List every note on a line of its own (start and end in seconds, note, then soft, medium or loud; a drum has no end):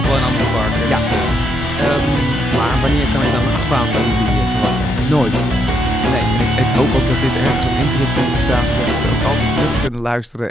0.03 0.30 D1 medium
0.03 0.20 D2 loud
0.03 0.21 A2 loud
0.03 0.21 D3 loud
0.03 0.37 D4 medium
0.03 0.40 D5 loud
0.03 kick loud
0.03 crash loud
0.03 crash medium
0.22 0.38 D2 medium
0.22 0.38 A2 loud
0.22 0.39 D3 medium
0.38 0.52 D1 medium
0.38 0.56 D2 medium
0.38 0.56 A2 loud
0.38 0.57 D3 loud
0.38 0.72 E4 medium
0.38 0.75 E5 loud
0.38 snare loud
0.38 crash medium
0.57 0.70 A1 medium
0.57 0.73 D2 medium
0.57 0.73 A2 medium
0.57 0.74 D3 loud
0.57 kick medium
0.66 kick medium
0.72 1.00 D1 medium
0.72 0.90 D2 medium
0.72 0.91 A2 medium
0.72 0.91 D3 loud
0.72 1.07 D4 medium
0.72 1.06 D5 loud
0.72 kick loud
0.72 crash medium
0.92 1.08 D2 medium
0.92 1.09 A2 medium
0.92 1.09 D3 medium
1.07 1.23 D#1 medium
1.07 1.26 D2 loud
1.07 1.26 A2 loud
1.07 1.27 D3 loud
1.07 1.26 F#4 medium
1.07 1.24 F#5 loud
1.07 snare loud
1.07 crash medium
1.25 1.41 E1 medium
1.25 1.44 E2 medium
1.25 1.44 B2 loud
1.25 1.45 E3 loud
1.25 1.77 E4 medium
1.25 1.81 E5 loud
1.25 kick loud
1.25 crash loud
1.45 1.57 E1 loud
1.45 1.62 E2 loud
1.45 1.62 B2 loud
1.45 1.63 E3 loud
1.45 crash medium
1.63 1.75 E1 medium
1.63 1.79 E2 medium
1.63 1.79 B2 medium
1.63 1.79 E3 loud
1.78 2.05 E1 loud
1.78 1.97 E2 medium
1.78 1.97 B2 loud
1.78 1.98 E3 loud
1.78 2.14 C#4 medium
1.78 2.15 C#5 loud
1.78 crash medium
1.82 snare loud
1.98 2.15 E2 medium
1.98 2.15 B2 medium
1.98 2.16 E3 medium
1.98 kick medium
2.08 kick medium
2.15 2.29 E1 medium
2.15 2.32 E2 medium
2.15 2.33 B2 medium
2.15 2.33 E3 loud
2.15 2.33 B3 medium
2.15 2.32 B4 medium
2.15 kick loud
2.15 crash medium
2.33 2.46 B1 medium
2.33 2.49 E2 medium
2.33 2.50 B2 medium
2.33 2.50 E3 medium
2.33 2.68 B3 medium
2.33 2.69 B4 loud
2.50 2.67 E2 loud
2.50 2.64 E2 medium
2.50 2.67 B2 loud
2.50 2.68 E3 loud
2.50 snare loud
2.50 crash medium
2.68 2.82 C#2 medium
2.68 2.85 E2 medium
2.68 2.85 B2 medium
2.68 2.85 E3 loud
2.68 2.86 G#3 medium
2.68 2.85 G#4 medium
2.68 kick medium
2.85 3.13 D1 loud
2.85 3.03 D2 loud
2.85 3.04 A2 loud
2.85 3.04 D3 loud
2.85 3.20 A3 medium
2.85 3.21 A4 loud
2.85 kick loud
2.85 crash medium
3.04 3.20 D2 medium
3.04 3.21 A2 medium
3.04 3.21 D3 loud
3.21 3.34 D1 loud
3.21 3.38 D2 loud
3.21 3.39 A2 loud
3.21 3.40 D3 loud
3.21 3.55 D4 medium
3.21 3.58 D5 medium
3.21 snare loud
3.21 crash medium
3.40 3.53 A1 medium
3.40 3.55 D2 medium
3.40 3.56 A2 loud
3.40 3.57 D3 loud
3.40 kick medium
3.49 kick medium
3.55 3.83 D1 loud
3.55 3.74 D2 medium
3.55 3.74 A2 loud
3.55 3.75 D3 medium
3.55 3.74 E4 medium
3.55 3.74 E5 loud
3.55 kick loud
3.55 crash medium
3.72 3.91 D2 medium
3.72 3.92 A2 medium
3.72 3.91 D4 medium
3.72 3.91 D5 medium
3.76 3.92 D3 loud
3.91 4.09 D2 loud
3.91 4.05 D2 medium
3.91 4.10 A2 loud
3.91 4.10 D3 loud
3.91 4.25 F#4 medium
3.91 4.26 F#5 loud
3.91 snare loud
3.91 crash medium
4.10 4.28 A#1 medium
4.10 4.27 D2 medium
4.10 4.27 A2 medium
4.10 4.27 D3 medium
4.10 kick medium
4.27 4.41 B1 loud
4.27 4.45 B2 medium
4.27 4.46 F#3 loud
4.27 4.46 B3 loud
4.27 4.77 F#4 medium
4.27 4.76 F#5 medium
4.27 kick loud
4.27 crash medium
4.46 4.58 B1 medium
4.46 4.62 B2 medium
4.46 4.63 F#3 medium
4.46 4.63 B3 loud
4.63 4.88 B1 loud
4.63 4.79 B2 loud
4.63 4.79 F#3 loud
4.63 4.80 B3 loud
4.63 snare loud
4.63 crash medium
4.80 4.96 B2 medium
4.80 4.97 F#3 loud
4.80 4.97 B3 medium
4.80 kick medium
4.89 kick medium
4.97 5.11 B1 loud
4.97 5.13 B2 medium
4.97 5.13 F#3 loud
4.97 5.14 B3 medium
4.97 kick loud
4.97 crash medium
5.14 5.29 F#1 medium
5.14 5.30 B2 medium
5.14 5.31 F#3 medium
5.14 5.31 B3 medium
5.31 5.46 B1 medium
5.31 5.48 B2 loud
5.31 5.49 F#3 loud
5.31 5.49 B3 loud
5.31 snare loud
5.31 crash medium
5.49 5.63 B1 medium
5.49 5.66 B2 medium
5.49 5.67 F#3 medium
5.49 5.67 B3 loud
5.49 5.68 E4 medium
5.49 5.67 E5 medium
5.49 kick medium
5.67 5.94 D1 medium
5.67 5.84 D2 medium
5.67 5.85 A2 loud
5.67 5.86 D3 loud
5.67 6.01 F#4 medium
5.67 6.01 F#5 medium
5.67 kick loud
5.67 crash medium
5.86 6.02 D2 medium
5.86 6.03 A2 medium
5.86 6.03 D3 loud
6.03 6.16 D1 loud
6.03 6.20 D2 loud
6.03 6.21 A2 medium
6.03 6.22 D3 loud
6.03 6.37 G#4 medium
6.03 6.40 G#5 medium
6.03 snare loud
6.03 crash medium
6.21 6.34 A1 medium
6.21 6.38 D2 medium
6.21 6.38 A2 medium
6.21 6.39 D3 loud
6.21 kick medium
6.30 kick medium
6.39 6.65 D1 loud
6.39 6.56 D2 medium
6.39 6.57 A2 medium
6.39 6.57 D3 loud
6.39 6.73 F#4 medium
6.39 6.76 F#5 medium
6.39 kick loud
6.39 crash medium
6.57 6.73 D2 medium
6.57 6.74 A2 medium
6.57 6.75 D3 medium
6.74 6.91 D2 loud
6.74 6.87 D2 medium
6.74 6.91 A2 loud
6.74 6.92 D3 loud
6.74 6.91 A4 medium
6.74 6.93 A5 medium
6.74 snare loud
6.74 crash medium
6.92 7.05 E1 medium
6.92 7.08 E2 loud
6.92 7.09 B2 medium
6.92 7.09 E3 loud
6.92 7.09 D4 medium
6.92 7.11 D5 medium
6.92 kick loud
7.10 7.23 E1 loud
7.10 7.26 E2 loud
7.10 7.27 B2 loud
7.10 7.28 E3 loud
7.10 7.43 E4 medium
7.10 7.43 E5 loud
7.10 crash medium
7.27 7.40 E1 loud
7.27 7.44 E2 medium
7.27 7.45 B2 medium
7.27 7.46 E3 loud
7.45 7.71 E1 loud
7.45 7.61 E2 medium
7.45 7.62 B2 loud
7.45 7.62 E3 loud
7.45 7.78 F#4 medium
7.45 7.82 F#5 loud
7.45 snare loud
7.45 crash medium
7.62 7.79 E2 medium
7.62 7.79 B2 loud
7.62 7.80 E3 loud
7.62 kick medium
7.72 kick medium
7.80 7.94 E1 medium
7.80 7.96 E2 medium
7.80 7.97 B2 medium
7.80 7.97 E3 loud
7.80 8.14 E4 medium
7.80 8.18 E5 medium
7.80 kick loud
7.80 crash medium
7.97 8.11 B1 medium
7.97 8.14 E2 medium
7.97 8.15 B2 medium
7.97 8.15 E3 medium
8.15 8.28 E2 medium
8.15 8.32 E2 loud
8.15 8.33 B2 loud
8.15 8.33 E3 loud
8.15 8.32 G#4 medium
8.15 8.33 G#5 loud
8.15 snare loud
8.15 crash medium
8.34 8.46 C#2 medium
8.34 8.50 E2 medium
8.34 8.50 B2 medium
8.34 8.50 E3 loud
8.34 8.50 C#4 medium
8.34 8.52 C#5 medium
8.34 kick medium
8.50 8.77 D1 medium
8.50 8.68 D2 loud
8.50 8.68 A2 loud
8.50 8.69 D3 loud
8.50 8.85 D4 medium
8.50 8.88 D5 loud
8.50 kick loud
8.50 crash medium
8.69 8.84 D2 medium
8.69 8.85 A2 loud
8.69 8.86 D3 loud
8.86 8.99 D1 medium
8.86 9.02 D2 loud
8.86 9.03 A2 loud
8.86 9.03 D3 loud
8.86 9.19 E4 medium
8.86 9.20 E5 loud
8.86 snare loud
8.86 crash medium
9.03 9.17 A1 medium
9.03 9.20 D2 medium
9.03 9.20 A2 loud
9.03 9.21 D3 medium
9.03 kick medium
9.13 kick medium
9.21 9.48 D1 medium
9.21 9.37 D2 medium
9.21 9.38 A2 medium
9.21 9.38 D3 loud
9.21 9.38 D4 medium
9.21 9.40 D5 medium
9.21 kick loud
9.21 crash medium
9.38 9.56 D2 medium
9.38 9.57 A2 medium
9.38 9.57 D3 loud
9.38 9.56 F#4 medium
9.38 9.56 F#5 medium
9.57 9.73 D2 loud
9.57 9.70 D2 loud
9.57 9.74 A2 loud
9.57 9.75 D3 loud
9.57 9.73 E4 medium
9.57 9.75 E5 medium
9.57 snare loud
9.57 crash medium
9.74 9.87 A#1 medium
9.74 9.88 D2 medium
9.74 9.88 A2 loud
9.74 9.88 D3 medium
9.74 9.88 D4 medium
9.74 9.88 D5 medium
9.74 kick medium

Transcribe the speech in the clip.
ook wel in andere parken. Ja. Dus, um, maar wanneer kan ik dan een achtbaan bij jullie verwachten? Nooit. Nee, en ik, ik hoop ook dat dit ergens op internet komt te staan, zodat ze het ook altijd terug kunnen luisteren.